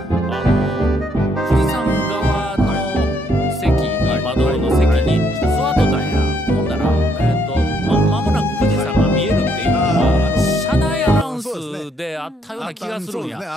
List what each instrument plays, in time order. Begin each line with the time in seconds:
0.10 double bass F2, upright piano F2 F3 G#3 C4 G#4, string section C4 F4 G#4
0.16 bandoneon D5
0.22 bandoneon C5
0.31 bandoneon G4 B4 D5
0.45 double bass G1, upright piano G1 G2 D3 G3 B3 G4, string section B3 D4 G4
0.80 upright piano D2 D3 G3 B3 G4, double bass D2, string section B3 D4 G4
1.00 bandoneon D#5
1.09 bandoneon D5
1.14 upright piano G1 G2 D3 G3 B3 G4, double bass G1, string section B3 D4 G4
1.19 bandoneon B4
1.35 bandoneon D#4 G4 C5
1.50 upright piano C2 C3 D#3 G3 C4 G4, double bass C2, string section C4 D#4 G4
1.68 violin A#5
1.85 upright piano G1 G2 D#3 G3 C4 G4, double bass G1, string section C4 D#4 G4, violin C6
2.22 upright piano C2 C3 D#3 G3 C4 G4, double bass C2, string section C4 D#4 G4, violin G5
2.58 upright piano G1 G2 D3 G3 B3 G4, double bass G1, violin G5
2.94 upright piano D2 D3 G3 B3 G4, double bass D2, violin D5
3.30 upright piano G1 G2 D3 G3 B3 G4, double bass G1, violin F5
3.60 violin F5
3.65 upright piano C2 C3 D#3 G3 C4 G4, double bass C2, violin D#5
4.00 double bass G1, upright piano G1 G2 D#3 G3 C4 G4
4.36 double bass C2, upright piano C2 C3 D#3 G3 C4 G4, violin C5
4.53 double bass C2, violin A#4
4.58 upright piano B1
4.62 upright piano C2
4.67 upright piano C#2 D2 D3 A3 C4 F#4, double bass D2
4.71 violin C5
5.06 double bass A1, upright piano A1 A2 D3 A3 C4 F#4, violin E5
5.42 double bass D2, upright piano D2 D3 A3 C4 F#4, violin F#5
5.76 upright piano G1 G2 D3 G3 C4 G4, double bass G1, violin G5
5.95 violin G5
6.12 double bass D2, upright piano D2 D3 G3 C4 G4
6.47 upright piano G1 G2 D3 G3 B3 G4, double bass G1, violin B4
6.66 double bass C#2, violin D5
6.70 upright piano C2
6.75 upright piano C#2
6.80 upright piano D2
6.84 double bass D#2, upright piano D#2 D#3 G3 A#3 G4, violin D#5
7.19 upright piano A#1 A#2 D#3 G3 A#3 G4, double bass A#1, violin F5
7.55 double bass D#2, upright piano D#2 D#3 G3 A#3 G4, violin G5
7.73 double bass F#1
7.79 upright piano F1 F#1
7.87 upright piano G1, double bass G#1
7.91 upright piano G#1 G#2 D#3 G#3 C4 G#4, violin G#5
8.09 violin G#5
8.26 upright piano D#1 D#2 D#3 G#3 C4 G#4, double bass D#2
8.61 double bass G#1, upright piano G#1 G#2 D#3 G#3 C4 G#4, violin C5
8.78 violin G#4
8.95 double bass G1, upright piano G1 G2 D#3 G3 C4 G4, violin C5
9.30 double bass G1, upright piano G1 G2 D#3 G3 C4 G4, violin D#5
9.47 violin G5
9.65 double bass G1, upright piano G1 G2 D3 G3 B3 F4, violin F5
9.82 double bass A#1
9.88 upright piano A1 A#1
9.96 upright piano B1 D#3 G3, double bass C2
10.00 upright piano C2 C3 C4 G4, violin D#5
10.36 double bass G1, upright piano G1 G2 D#3 G3 C4 G4
10.71 double bass C2, upright piano C2 C3 D#3 G3 C4 G4
10.90 violin D#5
11.07 upright piano G#1 G#2 D#3 G#3 C4 G#4, double bass G#1, string section C4 D#4 G#4